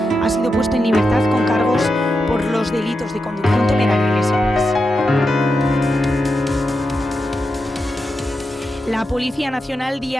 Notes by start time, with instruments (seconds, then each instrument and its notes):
Already playing: grand piano F#3 C#4 G#4 A4 D5 E5 B5, nylon-string guitar F#3 A3
0.10 nylon-string guitar E4
0.53 nylon-string guitar A3
0.93 nylon-string guitar G#2, grand piano G#3 D#4 F#4 A4
0.97 grand piano C5
1.37 nylon-string guitar F#3
1.74 grand piano E3 C#4
1.79 grand piano D#4 G#4
1.84 grand piano B4
3.44 grand piano G#2 G#3
3.49 grand piano D#4 F#4
3.53 grand piano C5
3.91 grand piano D#5
4.33 grand piano F#5
4.56 grand piano F#4 D#5
4.75 grand piano G#5
4.98 grand piano D#4 C5
5.08 grand piano C#3
5.12 grand piano G#3
5.17 grand piano D4
5.22 grand piano F4
5.27 grand piano B4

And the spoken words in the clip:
ha sido puesto en libertad con cargos por los delitos de conducción temeraria y lesiones. La Policía Nacional de